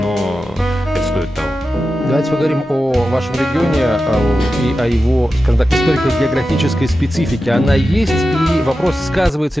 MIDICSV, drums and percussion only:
0, 0, Header, 1, 2, 480
1, 0, Start_track
1, 0, Tempo, 395517
1, 678, Time_signature, 3, 2, 24, 8
1, 11279, End_track
2, 0, Start_track
2, 0, Title_t, "Drums"
2, 32, Note_on_c, 9, 51, 33
2, 153, Note_off_c, 9, 51, 0
2, 200, Note_on_c, 9, 44, 50
2, 200, Note_on_c, 9, 51, 57
2, 321, Note_off_c, 9, 44, 0
2, 321, Note_off_c, 9, 51, 0
2, 514, Note_on_c, 9, 51, 36
2, 636, Note_off_c, 9, 51, 0
2, 680, Note_on_c, 9, 51, 49
2, 801, Note_off_c, 9, 51, 0
2, 1155, Note_on_c, 9, 44, 51
2, 1155, Note_on_c, 9, 51, 53
2, 1276, Note_off_c, 9, 44, 0
2, 1276, Note_off_c, 9, 51, 0
2, 1473, Note_on_c, 9, 51, 35
2, 1595, Note_off_c, 9, 51, 0
2, 1642, Note_on_c, 9, 44, 53
2, 1642, Note_on_c, 9, 51, 47
2, 1764, Note_off_c, 9, 44, 0
2, 1764, Note_off_c, 9, 51, 0
2, 1952, Note_on_c, 9, 51, 34
2, 2073, Note_off_c, 9, 51, 0
2, 3566, Note_on_c, 9, 51, 67
2, 3687, Note_off_c, 9, 51, 0
2, 4052, Note_on_c, 9, 44, 46
2, 4052, Note_on_c, 9, 51, 68
2, 4173, Note_off_c, 9, 44, 0
2, 4173, Note_off_c, 9, 51, 0
2, 4365, Note_on_c, 9, 51, 42
2, 4486, Note_off_c, 9, 51, 0
2, 4531, Note_on_c, 9, 44, 49
2, 4531, Note_on_c, 9, 51, 58
2, 4652, Note_off_c, 9, 44, 0
2, 4652, Note_off_c, 9, 51, 0
2, 4840, Note_on_c, 9, 51, 43
2, 4961, Note_off_c, 9, 51, 0
2, 5012, Note_on_c, 9, 51, 57
2, 5133, Note_off_c, 9, 51, 0
2, 5326, Note_on_c, 9, 38, 60
2, 5447, Note_off_c, 9, 38, 0
2, 5489, Note_on_c, 9, 44, 49
2, 5489, Note_on_c, 9, 51, 68
2, 5610, Note_off_c, 9, 44, 0
2, 5610, Note_off_c, 9, 51, 0
2, 5802, Note_on_c, 9, 51, 47
2, 5923, Note_off_c, 9, 51, 0
2, 5963, Note_on_c, 9, 51, 55
2, 6084, Note_off_c, 9, 51, 0
2, 6448, Note_on_c, 9, 51, 61
2, 6569, Note_off_c, 9, 51, 0
2, 6924, Note_on_c, 9, 44, 65
2, 6924, Note_on_c, 9, 51, 65
2, 7046, Note_off_c, 9, 44, 0
2, 7046, Note_off_c, 9, 51, 0
2, 7230, Note_on_c, 9, 51, 46
2, 7352, Note_off_c, 9, 51, 0
2, 7397, Note_on_c, 9, 44, 50
2, 7397, Note_on_c, 9, 51, 58
2, 7519, Note_off_c, 9, 44, 0
2, 7519, Note_off_c, 9, 51, 0
2, 7879, Note_on_c, 9, 51, 56
2, 8000, Note_off_c, 9, 51, 0
2, 8356, Note_on_c, 9, 51, 57
2, 8477, Note_off_c, 9, 51, 0
2, 8840, Note_on_c, 9, 44, 52
2, 8961, Note_off_c, 9, 44, 0
2, 8996, Note_on_c, 9, 48, 57
2, 9117, Note_off_c, 9, 48, 0
2, 9147, Note_on_c, 9, 48, 83
2, 9269, Note_off_c, 9, 48, 0
2, 9312, Note_on_c, 9, 49, 68
2, 9313, Note_on_c, 9, 36, 74
2, 9433, Note_off_c, 9, 49, 0
2, 9435, Note_off_c, 9, 36, 0
2, 9622, Note_on_c, 9, 36, 60
2, 9744, Note_off_c, 9, 36, 0
2, 9792, Note_on_c, 9, 44, 59
2, 9792, Note_on_c, 9, 51, 68
2, 9914, Note_off_c, 9, 44, 0
2, 9914, Note_off_c, 9, 51, 0
2, 10102, Note_on_c, 9, 51, 44
2, 10223, Note_off_c, 9, 51, 0
2, 10267, Note_on_c, 9, 44, 53
2, 10267, Note_on_c, 9, 51, 64
2, 10388, Note_off_c, 9, 44, 0
2, 10388, Note_off_c, 9, 51, 0
2, 10572, Note_on_c, 9, 51, 44
2, 10693, Note_off_c, 9, 51, 0
2, 10753, Note_on_c, 9, 51, 55
2, 10874, Note_off_c, 9, 51, 0
2, 11231, Note_on_c, 9, 44, 62
2, 11231, Note_on_c, 9, 51, 63
2, 11279, Note_off_c, 9, 44, 0
2, 11279, Note_off_c, 9, 51, 0
2, 11279, End_track
0, 0, End_of_file